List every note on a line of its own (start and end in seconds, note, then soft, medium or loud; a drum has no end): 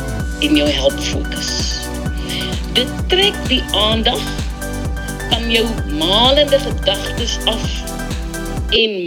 0.00 0.17 A1 loud
0.00 0.16 C3 medium
0.00 0.16 A3 medium
0.00 0.17 A3 medium
0.00 0.17 C4 medium
0.00 0.16 E4 medium
0.00 0.17 E4 medium
0.00 0.17 C5 medium
0.00 0.17 F#5 medium
0.00 0.17 F#6 loud
0.08 closed hi-hat soft
0.08 mid tom medium
0.08 shaker soft
0.18 0.52 B1 loud
0.18 1.33 D3 medium
0.18 3.88 D3 medium
0.18 1.33 F#3 medium
0.18 0.52 B3 medium
0.18 8.76 B3 medium
0.18 1.33 B3 medium
0.18 0.52 D4 medium
0.18 1.34 D4 loud
0.18 0.52 F#4 medium
0.18 3.88 F#4 medium
0.18 0.52 D5 medium
0.18 0.52 F#5 loud
0.18 0.52 F#6 loud
0.18 kick loud
0.18 closed hi-hat medium
0.18 crash medium
0.18 shaker soft
0.31 closed hi-hat soft
0.43 open hi-hat loud
0.43 shaker medium
0.55 0.87 B1 loud
0.55 0.87 B3 medium
0.55 0.87 D4 medium
0.55 0.87 F#4 medium
0.55 0.87 D5 medium
0.55 0.87 F#5 medium
0.55 0.87 F#6 medium
0.55 closed hi-hat soft
0.55 shaker soft
0.66 kick loud
0.66 snare loud
0.66 closed hi-hat medium
0.66 shaker soft
0.78 closed hi-hat soft
0.89 1.22 B1 loud
0.89 1.22 B3 medium
0.89 1.22 D4 medium
0.89 1.22 F#4 medium
0.89 1.22 D5 medium
0.89 1.22 F#5 medium
0.89 1.22 F#6 medium
0.89 open hi-hat loud
0.89 shaker medium
1.01 closed hi-hat soft
1.01 shaker soft
1.13 kick loud
1.13 closed hi-hat medium
1.13 shaker soft
1.24 1.34 B1 medium
1.24 1.34 B3 loud
1.24 1.34 D4 medium
1.24 1.34 F#4 medium
1.24 1.34 D5 medium
1.24 1.34 F#5 loud
1.24 1.34 F#6 loud
1.24 closed hi-hat soft
1.35 1.45 B1 medium
1.35 1.41 D3 loud
1.35 1.42 F#3 medium
1.35 1.46 B3 medium
1.35 1.42 B3 medium
1.35 1.46 D4 medium
1.35 1.42 D4 loud
1.35 1.46 F#4 medium
1.35 1.46 D5 medium
1.35 1.46 F#5 medium
1.35 1.46 F#6 medium
1.35 open hi-hat loud
1.35 shaker medium
1.47 1.69 B1 loud
1.47 1.68 B3 loud
1.47 1.68 D4 medium
1.47 1.68 F#4 medium
1.47 1.68 D5 medium
1.47 1.68 A5 loud
1.47 1.68 A6 loud
1.47 closed hi-hat soft
1.47 shaker soft
1.59 kick loud
1.59 snare loud
1.59 closed hi-hat medium
1.59 shaker soft
1.71 2.03 B1 loud
1.71 2.03 B3 medium
1.71 2.03 D4 medium
1.71 2.03 F#4 medium
1.71 2.03 D5 medium
1.71 2.03 A5 loud
1.71 2.03 A6 loud
1.71 closed hi-hat soft
1.83 open hi-hat loud
1.83 shaker medium
1.94 closed hi-hat soft
1.94 shaker soft
2.05 2.38 B1 loud
2.05 3.19 D3 medium
2.05 3.19 F#3 medium
2.05 2.38 B3 medium
2.05 3.19 B3 medium
2.05 2.38 D4 medium
2.05 3.20 D4 loud
2.05 2.38 F#4 medium
2.05 2.38 D5 medium
2.05 2.38 F#5 loud
2.05 2.38 F#6 loud
2.05 kick loud
2.05 closed hi-hat medium
2.05 shaker soft
2.18 closed hi-hat soft
2.29 open hi-hat loud
2.29 shaker medium
2.41 2.73 B1 loud
2.41 2.73 B3 medium
2.41 2.73 D4 medium
2.41 2.73 F#4 medium
2.41 2.73 D5 medium
2.41 2.73 F#5 medium
2.41 2.73 F#6 medium
2.41 closed hi-hat soft
2.41 shaker soft
2.52 kick loud
2.52 snare loud
2.52 closed hi-hat medium
2.52 shaker soft
2.64 closed hi-hat soft
2.75 3.08 B1 medium
2.75 3.08 B3 medium
2.75 3.08 D4 medium
2.75 3.08 F#4 medium
2.75 3.08 D5 medium
2.75 3.08 F#5 medium
2.75 3.08 F#6 medium
2.75 snare soft
2.75 open hi-hat loud
2.75 shaker medium
2.87 closed hi-hat soft
2.87 shaker soft
2.99 kick loud
2.99 closed hi-hat medium
2.99 shaker soft
3.10 3.20 B1 loud
3.10 3.20 B3 loud
3.10 3.20 D4 medium
3.10 3.20 F#4 medium
3.10 3.20 D5 medium
3.10 3.20 F#5 loud
3.10 3.20 F#6 loud
3.10 closed hi-hat soft
3.22 3.31 B1 loud
3.22 3.27 D3 loud
3.22 3.28 F#3 medium
3.22 3.32 B3 medium
3.22 3.28 B3 medium
3.22 3.32 D4 medium
3.22 3.28 D4 loud
3.22 3.32 F#4 medium
3.22 3.32 D5 medium
3.22 3.32 F#5 medium
3.22 3.32 F#6 medium
3.22 open hi-hat loud
3.22 shaker medium
3.34 3.55 B1 loud
3.34 3.54 B3 loud
3.34 3.54 D4 medium
3.34 3.54 F#4 medium
3.34 3.54 D5 medium
3.34 3.54 A5 loud
3.34 3.54 A6 loud
3.34 closed hi-hat soft
3.34 shaker soft
3.45 kick loud
3.45 snare loud
3.45 closed hi-hat medium
3.45 shaker soft
3.57 3.90 B1 loud
3.57 3.89 B3 medium
3.57 3.89 D4 medium
3.57 3.89 F#4 medium
3.57 3.89 D5 medium
3.57 3.89 A5 loud
3.57 3.89 A6 loud
3.57 closed hi-hat soft
3.69 open hi-hat loud
3.69 shaker medium
3.80 closed hi-hat soft
3.80 shaker soft
3.91 4.24 G1 loud
3.91 5.05 G2 loud
3.91 5.05 D3 medium
3.91 7.60 D3 medium
3.91 5.05 G3 medium
3.91 4.24 B3 medium
3.91 5.06 B3 medium
3.91 4.24 D4 medium
3.91 5.06 D4 loud
3.91 4.24 G4 medium
3.91 8.76 G4 medium
3.91 4.24 D5 medium
3.91 4.24 G5 loud
3.91 4.24 G6 medium
3.91 kick loud
3.91 closed hi-hat medium
3.91 shaker soft
4.04 closed hi-hat soft
4.15 open hi-hat loud
4.15 shaker medium
4.27 4.59 G1 loud
4.27 4.59 B3 medium
4.27 4.59 D4 medium
4.27 4.59 G4 medium
4.27 4.59 D5 medium
4.27 4.59 G5 medium
4.27 4.59 G6 medium
4.27 closed hi-hat soft
4.27 shaker soft
4.38 kick loud
4.38 snare loud
4.38 closed hi-hat medium
4.38 shaker soft
4.50 closed hi-hat soft
4.62 4.94 G1 loud
4.62 4.94 B3 medium
4.62 4.94 D4 medium
4.62 4.94 G4 medium
4.62 4.94 D5 medium
4.62 4.94 G5 medium
4.62 4.94 G6 medium
4.62 open hi-hat loud
4.62 shaker medium
4.73 closed hi-hat soft
4.73 shaker soft
4.85 kick loud
4.85 closed hi-hat medium
4.85 shaker soft
4.96 5.06 G1 medium
4.96 5.06 B3 loud
4.96 5.06 D4 medium
4.96 5.06 G4 medium
4.96 5.06 D5 medium
4.96 5.06 G5 loud
4.96 5.06 G6 loud
4.96 closed hi-hat soft
5.07 5.17 G1 medium
5.07 5.14 G2 loud
5.07 5.14 D3 medium
5.07 5.14 G3 medium
5.07 5.18 B3 medium
5.07 5.14 B3 medium
5.07 5.18 D4 medium
5.07 5.14 D4 loud
5.07 5.18 G4 medium
5.07 5.18 D5 medium
5.07 5.18 G5 medium
5.07 5.18 G6 medium
5.07 open hi-hat loud
5.07 shaker medium
5.20 5.41 G1 loud
5.20 5.40 B3 loud
5.20 5.40 D4 medium
5.20 5.40 G4 medium
5.20 5.40 D5 medium
5.20 5.40 A5 loud
5.20 5.40 A6 loud
5.20 closed hi-hat soft
5.20 shaker soft
5.31 kick loud
5.31 snare loud
5.31 closed hi-hat medium
5.31 shaker soft
5.43 5.76 G1 loud
5.43 5.75 B3 medium
5.43 5.75 D4 medium
5.43 5.75 G4 medium
5.43 5.75 D5 medium
5.43 5.75 A5 loud
5.43 5.75 A6 loud
5.43 closed hi-hat soft
5.55 open hi-hat loud
5.55 shaker medium
5.66 closed hi-hat soft
5.66 shaker soft
5.77 6.10 G1 loud
5.77 6.91 G2 medium
5.77 6.91 D3 medium
5.77 6.91 G3 medium
5.77 6.10 B3 medium
5.77 6.92 B3 medium
5.77 6.10 D4 medium
5.77 6.92 D4 loud
5.77 6.10 G4 medium
5.77 6.10 D5 medium
5.77 6.10 G5 loud
5.77 6.10 G6 loud
5.77 kick loud
5.77 closed hi-hat medium
5.77 shaker soft
5.90 closed hi-hat soft
6.01 open hi-hat loud
6.01 shaker medium
6.13 6.45 G1 loud
6.13 6.45 B3 medium
6.13 6.45 D4 medium
6.13 6.45 G4 medium
6.13 6.45 D5 medium
6.13 6.45 G5 medium
6.13 6.45 G6 medium
6.13 closed hi-hat soft
6.13 shaker soft
6.24 kick loud
6.24 snare loud
6.24 closed hi-hat medium
6.24 shaker soft
6.36 closed hi-hat soft
6.48 6.80 G1 loud
6.48 6.80 B3 medium
6.48 6.80 D4 medium
6.48 6.80 G4 medium
6.48 6.80 D5 medium
6.48 6.80 G5 medium
6.48 6.80 G6 medium
6.48 snare soft
6.48 open hi-hat loud
6.48 shaker medium
6.59 closed hi-hat soft
6.59 shaker soft
6.71 kick loud
6.71 closed hi-hat medium
6.71 shaker soft
6.82 6.92 G1 loud
6.82 6.92 B3 loud
6.82 6.92 D4 medium
6.82 6.92 G4 medium
6.82 6.92 D5 medium
6.82 6.92 G5 loud
6.82 6.92 G6 loud
6.82 closed hi-hat soft
6.94 7.04 G1 loud
6.94 7.04 B3 medium
6.94 7.04 D4 medium
6.94 7.04 G4 medium
6.94 7.04 D5 medium
6.94 7.04 G5 medium
6.94 7.04 G6 medium
6.94 open hi-hat loud
6.94 shaker medium
7.06 7.27 G1 loud
7.06 7.26 B3 loud
7.06 7.26 D4 medium
7.06 7.26 G4 medium
7.06 7.26 D5 loud
7.06 7.26 A5 loud
7.06 7.26 A6 loud
7.06 closed hi-hat soft
7.06 shaker soft
7.17 kick loud
7.17 snare loud
7.17 closed hi-hat medium
7.17 shaker soft
7.29 7.62 G1 loud
7.29 7.61 B3 medium
7.29 7.61 D4 medium
7.29 7.61 G4 medium
7.29 7.61 D5 medium
7.29 7.61 A5 loud
7.29 7.61 A6 loud
7.29 closed hi-hat soft
7.41 open hi-hat loud
7.41 shaker medium
7.52 closed hi-hat soft
7.52 shaker soft
7.63 7.97 E1 loud
7.63 8.76 E3 medium
7.63 8.76 G3 medium
7.63 7.96 B3 medium
7.63 8.76 B3 medium
7.63 7.96 E4 medium
7.63 8.76 E4 loud
7.63 7.96 G4 medium
7.63 7.96 E5 medium
7.63 7.96 G5 medium
7.63 7.96 G6 medium
7.63 kick loud
7.63 closed hi-hat medium
7.63 shaker soft
7.76 closed hi-hat soft
7.87 open hi-hat loud
7.87 ride medium
7.87 shaker medium
7.99 8.31 E1 loud
7.99 8.31 B3 medium
7.99 8.31 E4 medium
7.99 8.31 G4 medium
7.99 8.31 E5 medium
7.99 8.31 G5 medium
7.99 8.31 G6 medium
7.99 closed hi-hat soft
7.99 shaker soft
8.11 kick loud
8.11 snare loud
8.11 closed hi-hat medium
8.11 shaker soft
8.22 closed hi-hat soft
8.34 8.66 E1 medium
8.34 8.66 B3 medium
8.34 8.66 E4 medium
8.34 8.66 G4 medium
8.34 8.66 E5 medium
8.34 8.66 G5 medium
8.34 8.66 G6 medium
8.34 open hi-hat loud
8.34 ride medium
8.34 shaker medium
8.45 closed hi-hat soft
8.45 shaker soft
8.57 kick loud
8.57 closed hi-hat medium
8.57 shaker soft
8.69 8.76 E1 medium
8.69 8.76 B3 loud
8.69 8.76 E4 medium
8.69 8.76 G4 medium
8.69 8.76 E5 medium
8.69 8.76 G5 loud
8.69 8.76 G6 loud
8.69 closed hi-hat soft